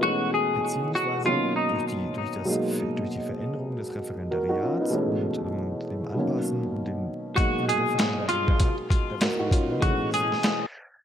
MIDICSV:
0, 0, Header, 1, 4, 480
1, 0, Start_track
1, 0, Key_signature, 5, "minor"
1, 0, Tempo, 612245
1, 24, Time_signature, 4, 2, 24, 8
1, 8363, End_track
2, 0, Start_track
2, 0, Title_t, "Clean electric guitar"
2, 0, Program_c, 0, 27
2, 21, Note_on_c, 0, 66, 82
2, 238, Note_off_c, 0, 66, 0
2, 265, Note_on_c, 0, 68, 69
2, 715, Note_off_c, 0, 68, 0
2, 746, Note_on_c, 0, 66, 81
2, 961, Note_off_c, 0, 66, 0
2, 986, Note_on_c, 0, 65, 92
2, 1200, Note_off_c, 0, 65, 0
2, 1223, Note_on_c, 0, 63, 67
2, 1439, Note_off_c, 0, 63, 0
2, 5771, Note_on_c, 0, 66, 104
2, 5993, Note_off_c, 0, 66, 0
2, 6025, Note_on_c, 0, 68, 77
2, 6475, Note_off_c, 0, 68, 0
2, 6497, Note_on_c, 0, 65, 83
2, 6862, Note_off_c, 0, 65, 0
2, 7700, Note_on_c, 0, 66, 89
2, 7918, Note_off_c, 0, 66, 0
2, 7948, Note_on_c, 0, 68, 72
2, 8363, Note_off_c, 0, 68, 0
2, 8363, End_track
3, 0, Start_track
3, 0, Title_t, "Upright piano"
3, 0, Program_c, 1, 0
3, 0, Control_c, 1, 64, 127
3, 0, Note_on_c, 1, 59, 59
3, 0, Note_on_c, 1, 63, 67
3, 4, Note_on_c, 1, 47, 59
3, 12, Note_on_c, 1, 52, 63
3, 21, Note_on_c, 1, 56, 62
3, 29, Note_on_c, 1, 57, 62
3, 34, Control_c, 1, 64, 0
3, 39, Note_on_c, 1, 61, 70
3, 156, Note_off_c, 1, 63, 0
3, 158, Note_off_c, 1, 59, 0
3, 193, Control_c, 1, 64, 127
3, 954, Note_off_c, 1, 47, 0
3, 959, Note_off_c, 1, 52, 0
3, 963, Note_off_c, 1, 56, 0
3, 967, Note_off_c, 1, 57, 0
3, 972, Note_off_c, 1, 61, 0
3, 975, Note_on_c, 1, 47, 66
3, 983, Note_on_c, 1, 51, 55
3, 991, Note_on_c, 1, 54, 59
3, 992, Control_c, 1, 64, 0
3, 998, Note_on_c, 1, 58, 55
3, 1007, Note_on_c, 1, 61, 72
3, 1132, Control_c, 1, 64, 127
3, 1909, Note_off_c, 1, 47, 0
3, 1918, Note_off_c, 1, 54, 0
3, 1921, Note_on_c, 1, 47, 68
3, 1924, Note_off_c, 1, 51, 0
3, 1930, Note_on_c, 1, 54, 60
3, 1932, Note_off_c, 1, 58, 0
3, 1936, Note_off_c, 1, 61, 0
3, 1938, Note_on_c, 1, 56, 59
3, 1946, Note_on_c, 1, 58, 62
3, 1952, Control_c, 1, 64, 0
3, 1955, Note_on_c, 1, 63, 70
3, 2095, Control_c, 1, 64, 127
3, 3356, Note_off_c, 1, 58, 0
3, 3360, Note_off_c, 1, 63, 0
3, 3380, Note_on_c, 1, 70, 59
3, 3384, Note_on_c, 1, 66, 53
3, 3508, Note_off_c, 1, 66, 0
3, 3520, Note_off_c, 1, 70, 0
3, 3520, Note_on_c, 1, 66, 71
3, 3525, Note_on_c, 1, 63, 59
3, 3614, Note_off_c, 1, 66, 0
3, 3616, Note_off_c, 1, 63, 0
3, 3624, Note_on_c, 1, 65, 66
3, 3628, Note_on_c, 1, 61, 60
3, 3762, Note_off_c, 1, 65, 0
3, 3764, Note_off_c, 1, 61, 0
3, 3764, Note_on_c, 1, 63, 65
3, 3769, Note_on_c, 1, 59, 58
3, 3821, Note_off_c, 1, 47, 0
3, 3825, Note_off_c, 1, 54, 0
3, 3829, Note_off_c, 1, 56, 0
3, 3840, Note_on_c, 1, 47, 63
3, 3848, Note_on_c, 1, 52, 64
3, 3857, Note_on_c, 1, 56, 62
3, 3864, Note_on_c, 1, 57, 60
3, 3872, Control_c, 1, 64, 0
3, 3872, Note_on_c, 1, 61, 73
3, 3995, Note_off_c, 1, 63, 0
3, 3997, Note_off_c, 1, 59, 0
3, 4022, Control_c, 1, 64, 127
3, 4792, Note_off_c, 1, 47, 0
3, 4796, Note_off_c, 1, 52, 0
3, 4801, Note_off_c, 1, 56, 0
3, 4805, Note_off_c, 1, 57, 0
3, 4809, Note_off_c, 1, 61, 0
3, 4814, Note_on_c, 1, 47, 64
3, 4822, Note_on_c, 1, 51, 55
3, 4830, Note_on_c, 1, 54, 59
3, 4835, Control_c, 1, 64, 0
3, 4839, Note_on_c, 1, 58, 56
3, 4847, Note_on_c, 1, 61, 71
3, 4981, Control_c, 1, 64, 127
3, 5751, Note_off_c, 1, 47, 0
3, 5760, Note_off_c, 1, 54, 0
3, 5763, Note_off_c, 1, 51, 0
3, 5763, Note_on_c, 1, 47, 66
3, 5771, Note_on_c, 1, 54, 58
3, 5772, Note_off_c, 1, 58, 0
3, 5776, Note_off_c, 1, 61, 0
3, 5779, Note_on_c, 1, 56, 57
3, 5789, Note_on_c, 1, 58, 58
3, 5793, Control_c, 1, 64, 0
3, 5797, Note_on_c, 1, 63, 68
3, 5932, Control_c, 1, 64, 127
3, 7197, Note_off_c, 1, 58, 0
3, 7202, Note_off_c, 1, 63, 0
3, 7223, Note_on_c, 1, 70, 59
3, 7228, Note_on_c, 1, 66, 54
3, 7351, Note_off_c, 1, 66, 0
3, 7361, Note_off_c, 1, 70, 0
3, 7363, Note_on_c, 1, 66, 72
3, 7369, Note_on_c, 1, 63, 60
3, 7455, Note_off_c, 1, 66, 0
3, 7458, Note_off_c, 1, 63, 0
3, 7466, Note_on_c, 1, 65, 66
3, 7470, Note_on_c, 1, 61, 57
3, 7603, Note_off_c, 1, 65, 0
3, 7605, Note_off_c, 1, 61, 0
3, 7605, Note_on_c, 1, 63, 66
3, 7609, Note_on_c, 1, 59, 58
3, 7662, Note_off_c, 1, 47, 0
3, 7666, Note_off_c, 1, 54, 0
3, 7670, Note_off_c, 1, 56, 0
3, 7682, Note_on_c, 1, 47, 60
3, 7690, Note_on_c, 1, 52, 65
3, 7698, Note_on_c, 1, 56, 64
3, 7706, Note_on_c, 1, 57, 59
3, 7714, Control_c, 1, 64, 0
3, 7716, Note_on_c, 1, 61, 71
3, 7835, Note_off_c, 1, 63, 0
3, 7837, Note_off_c, 1, 59, 0
3, 7864, Control_c, 1, 64, 127
3, 8363, Note_off_c, 1, 47, 0
3, 8363, Note_off_c, 1, 52, 0
3, 8363, Note_off_c, 1, 56, 0
3, 8363, Note_off_c, 1, 57, 0
3, 8363, Note_off_c, 1, 61, 0
3, 8363, End_track
4, 0, Start_track
4, 0, Title_t, "Drums"
4, 5783, Note_on_c, 9, 36, 108
4, 5783, Note_on_c, 9, 42, 83
4, 5862, Note_off_c, 9, 36, 0
4, 5862, Note_off_c, 9, 42, 0
4, 6030, Note_on_c, 9, 42, 76
4, 6108, Note_off_c, 9, 42, 0
4, 6262, Note_on_c, 9, 42, 82
4, 6269, Note_on_c, 9, 38, 111
4, 6340, Note_off_c, 9, 42, 0
4, 6347, Note_off_c, 9, 38, 0
4, 6497, Note_on_c, 9, 42, 65
4, 6575, Note_off_c, 9, 42, 0
4, 6649, Note_on_c, 9, 36, 91
4, 6728, Note_off_c, 9, 36, 0
4, 6739, Note_on_c, 9, 42, 93
4, 6744, Note_on_c, 9, 36, 91
4, 6818, Note_off_c, 9, 42, 0
4, 6823, Note_off_c, 9, 36, 0
4, 6981, Note_on_c, 9, 36, 95
4, 6990, Note_on_c, 9, 42, 71
4, 7060, Note_off_c, 9, 36, 0
4, 7068, Note_off_c, 9, 42, 0
4, 7219, Note_on_c, 9, 42, 92
4, 7225, Note_on_c, 9, 38, 113
4, 7298, Note_off_c, 9, 42, 0
4, 7304, Note_off_c, 9, 38, 0
4, 7458, Note_on_c, 9, 36, 89
4, 7467, Note_on_c, 9, 42, 88
4, 7536, Note_off_c, 9, 36, 0
4, 7545, Note_off_c, 9, 42, 0
4, 7701, Note_on_c, 9, 42, 84
4, 7702, Note_on_c, 9, 36, 105
4, 7780, Note_off_c, 9, 36, 0
4, 7780, Note_off_c, 9, 42, 0
4, 7948, Note_on_c, 9, 42, 73
4, 8026, Note_off_c, 9, 42, 0
4, 8093, Note_on_c, 9, 38, 36
4, 8172, Note_off_c, 9, 38, 0
4, 8180, Note_on_c, 9, 42, 83
4, 8187, Note_on_c, 9, 38, 113
4, 8258, Note_off_c, 9, 42, 0
4, 8265, Note_off_c, 9, 38, 0
4, 8363, End_track
0, 0, End_of_file